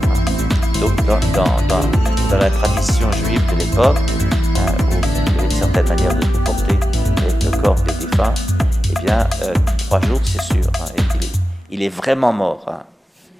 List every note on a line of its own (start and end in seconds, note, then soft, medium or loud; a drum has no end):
0.00 0.38 E3 loud
0.00 9.51 G3 medium
0.00 9.51 A3 medium
0.00 0.12 A3 medium
0.00 3.82 C4 loud
0.00 0.38 E4 loud
0.00 0.12 A4 medium
0.00 kick loud
0.00 shaker medium
0.15 0.23 C4 medium
0.15 0.23 C5 medium
0.15 mid tom medium
0.15 shaker medium
0.27 0.35 A1 medium
0.27 0.38 C4 medium
0.27 0.38 C5 medium
0.27 open hi-hat loud
0.27 low woodblock medium
0.39 0.47 A1 medium
0.39 0.50 E4 medium
0.39 0.50 E5 medium
0.39 shaker medium
0.50 0.86 E3 loud
0.50 0.86 E4 loud
0.50 kick loud
0.50 snare loud
0.50 mid tom medium
0.50 shaker medium
0.63 low woodblock medium
0.63 shaker medium
0.74 0.83 A1 medium
0.74 0.83 C5 medium
0.74 0.83 C6 medium
0.74 open hi-hat loud
0.86 0.95 G1 medium
0.86 0.95 C5 medium
0.86 0.95 C6 medium
0.86 mid tom medium
0.86 shaker medium
0.98 1.16 E3 medium
0.98 1.03 C4 medium
0.98 1.16 E4 medium
0.98 1.03 C5 medium
0.98 kick loud
0.98 low woodblock medium
0.98 shaker medium
1.10 1.21 A3 loud
1.10 1.21 A4 medium
1.10 shaker medium
1.22 1.30 A1 medium
1.22 1.84 D3 loud
1.22 1.84 D4 medium
1.22 1.33 E4 loud
1.22 1.33 E5 medium
1.22 mid tom medium
1.22 open hi-hat loud
1.34 1.42 A1 medium
1.34 1.45 E4 medium
1.34 1.45 E5 medium
1.34 low woodblock medium
1.34 shaker medium
1.46 1.51 A3 medium
1.46 1.51 A4 medium
1.46 kick loud
1.46 snare loud
1.46 shaker medium
1.58 1.66 B3 medium
1.58 1.66 B4 medium
1.58 mid tom medium
1.58 shaker medium
1.70 1.78 A1 loud
1.70 1.78 C5 medium
1.70 1.78 C6 medium
1.70 open hi-hat loud
1.70 low woodblock medium
1.82 1.90 A1 medium
1.82 1.90 C5 medium
1.82 1.90 C6 medium
1.82 shaker medium
1.93 2.02 A3 medium
1.93 2.29 A3 loud
1.93 2.29 A4 loud
1.93 2.02 A4 medium
1.93 kick loud
1.93 mid tom loud
1.93 shaker medium
2.06 2.14 C4 medium
2.06 2.14 C5 medium
2.06 snare soft
2.06 low woodblock medium
2.06 shaker medium
2.17 2.26 A1 medium
2.17 2.29 C4 medium
2.17 2.29 C5 medium
2.17 open hi-hat loud
2.29 2.38 A1 medium
2.29 2.40 E4 medium
2.29 2.40 E5 medium
2.29 mid tom medium
2.29 shaker medium
2.41 2.77 G3 loud
2.41 2.77 G4 loud
2.41 kick loud
2.41 snare loud
2.41 low woodblock medium
2.41 shaker medium
2.53 shaker medium
2.65 2.73 A1 medium
2.65 2.74 C5 medium
2.65 2.74 C6 medium
2.65 mid tom medium
2.65 open hi-hat loud
2.77 2.85 G1 medium
2.77 2.85 C5 medium
2.77 2.85 C6 medium
2.77 low woodblock medium
2.77 shaker medium
2.89 3.07 F3 loud
2.89 2.94 C4 medium
2.89 3.06 F4 medium
2.89 2.94 C5 medium
2.89 kick loud
2.89 shaker medium
3.01 3.12 A3 loud
3.01 3.12 A4 medium
3.01 mid tom medium
3.01 shaker medium
3.12 3.21 A1 loud
3.12 3.75 E3 loud
3.12 3.24 B3 medium
3.12 3.75 E4 loud
3.12 3.24 B4 medium
3.12 open hi-hat loud
3.12 low woodblock medium
3.25 3.33 A1 medium
3.25 3.36 A3 medium
3.25 3.36 A4 medium
3.25 shaker medium
3.36 3.45 E3 medium
3.36 3.45 E4 medium
3.36 kick loud
3.36 snare loud
3.36 mid tom medium
3.36 shaker medium
3.48 3.53 C4 loud
3.48 3.53 C5 medium
3.48 low woodblock medium
3.48 shaker medium
3.60 3.69 A1 loud
3.60 3.69 A3 medium
3.60 3.69 A4 medium
3.60 open hi-hat loud
3.72 3.80 A1 medium
3.72 3.77 C5 medium
3.72 3.77 C6 soft
3.72 mid tom medium
3.72 shaker medium
3.84 4.19 E3 loud
3.84 3.93 A3 medium
3.84 9.54 B3 medium
3.84 4.19 E4 loud
3.84 3.93 A4 medium
3.84 kick loud
3.84 mid tom medium
3.84 shaker medium
3.96 4.05 C4 medium
3.96 4.05 C5 medium
3.96 low woodblock medium
3.96 shaker medium
4.08 4.16 A1 loud
4.08 4.19 C4 medium
4.08 4.19 C5 medium
4.08 open hi-hat loud
4.20 4.28 A1 medium
4.20 4.30 E4 medium
4.20 4.30 E5 medium
4.20 mid tom medium
4.20 shaker medium
4.31 4.67 E3 loud
4.31 4.67 E4 loud
4.31 4.43 E4 medium
4.31 4.43 E5 medium
4.31 kick loud
4.31 snare loud
4.31 low woodblock medium
4.31 shaker medium
4.44 shaker medium
4.55 4.64 A1 medium
4.55 4.64 C5 medium
4.55 4.64 C6 medium
4.55 mid tom medium
4.55 open hi-hat loud
4.67 4.76 G1 medium
4.67 4.76 C5 medium
4.67 4.76 C6 medium
4.67 low woodblock medium
4.67 shaker medium
4.79 4.97 E3 medium
4.79 4.84 C4 medium
4.79 4.97 E4 medium
4.79 4.84 C5 medium
4.79 kick loud
4.79 shaker medium
4.91 5.02 A3 loud
4.91 5.02 A4 medium
4.91 mid tom loud
4.91 shaker medium
5.03 5.11 A1 medium
5.03 5.65 D3 loud
5.03 5.65 D4 loud
5.03 5.14 E4 loud
5.03 5.14 E5 medium
5.03 open hi-hat loud
5.03 low woodblock medium
5.15 5.23 A1 medium
5.15 5.26 E4 medium
5.15 5.26 E5 medium
5.15 shaker medium
5.27 5.32 A3 medium
5.27 5.32 A4 medium
5.27 kick loud
5.27 snare loud
5.27 mid tom medium
5.27 shaker medium
5.39 5.47 B3 medium
5.39 5.47 B4 medium
5.39 low woodblock medium
5.39 shaker medium
5.50 5.59 A1 medium
5.50 5.59 C5 medium
5.50 5.59 C6 medium
5.50 open hi-hat loud
5.63 5.71 A1 medium
5.63 5.71 C5 medium
5.63 5.71 C6 medium
5.63 mid tom loud
5.63 shaker medium
5.74 6.10 G4 loud
5.74 kick loud
5.74 low woodblock medium
5.74 shaker medium
5.86 snare soft
5.86 shaker medium
5.98 6.07 A1 medium
5.98 mid tom loud
5.98 open hi-hat loud
6.10 6.18 A1 medium
6.10 low woodblock medium
6.10 shaker medium
6.22 6.57 G4 loud
6.22 kick loud
6.22 snare loud
6.22 shaker medium
6.34 mid tom loud
6.34 shaker medium
6.46 6.54 A1 medium
6.46 open hi-hat loud
6.46 low woodblock medium
6.58 6.66 G1 medium
6.58 shaker medium
6.70 6.87 G4 medium
6.70 kick loud
6.70 mid tom loud
6.70 shaker medium
6.82 low woodblock medium
6.82 shaker medium
6.93 7.02 A1 loud
6.93 7.55 E4 loud
6.93 open hi-hat loud
7.05 7.14 A1 medium
7.05 mid tom loud
7.05 shaker medium
7.17 kick loud
7.17 snare loud
7.17 low woodblock medium
7.17 shaker medium
7.29 shaker medium
7.41 7.50 A1 medium
7.41 mid tom loud
7.41 open hi-hat loud
7.53 7.61 A1 medium
7.53 low woodblock medium
7.53 shaker medium
7.65 kick loud
7.65 shaker medium
7.77 mid tom loud
7.77 shaker medium
7.88 open hi-hat loud
7.88 low woodblock medium
8.01 shaker medium
8.12 kick loud
8.12 snare loud
8.12 mid tom loud
8.12 shaker medium
8.24 low woodblock medium
8.24 shaker medium
8.36 open hi-hat loud
8.48 mid tom loud
8.48 shaker medium
8.60 kick loud
8.60 low woodblock medium
8.60 shaker medium
8.72 shaker medium
8.84 mid tom loud
8.84 open hi-hat loud
8.96 low woodblock medium
8.96 shaker medium
9.08 kick loud
9.08 snare loud
9.08 shaker medium
9.20 mid tom medium
9.20 shaker medium
9.31 open hi-hat loud
9.31 low woodblock medium
9.43 shaker medium
9.55 kick loud
9.55 mid tom loud
9.55 shaker medium
9.67 snare soft
9.67 low woodblock medium
9.67 shaker medium
9.79 open hi-hat loud
9.91 mid tom loud
9.91 shaker medium
10.03 kick loud
10.03 snare loud
10.03 low woodblock medium
10.03 shaker medium
10.15 shaker medium
10.27 mid tom loud
10.27 open hi-hat loud
10.39 low woodblock medium
10.39 shaker medium
10.50 kick loud
10.50 shaker medium
10.63 mid tom loud
10.63 shaker medium
10.74 open hi-hat loud
10.74 low woodblock medium
10.86 shaker medium
10.98 kick loud
10.98 snare loud
10.98 mid tom loud
10.98 shaker medium
11.10 low woodblock medium
11.10 shaker medium
11.22 open hi-hat loud
11.34 mid tom loud
11.34 shaker medium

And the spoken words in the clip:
Hein. Donc, dans, la tradition juive de l'époque, hein, où il y avait une certaine manière de se comporter avec le corps des défunts, eh bien, euh, trois jours, c'est sûr. Hein. il, est, vraiment mort.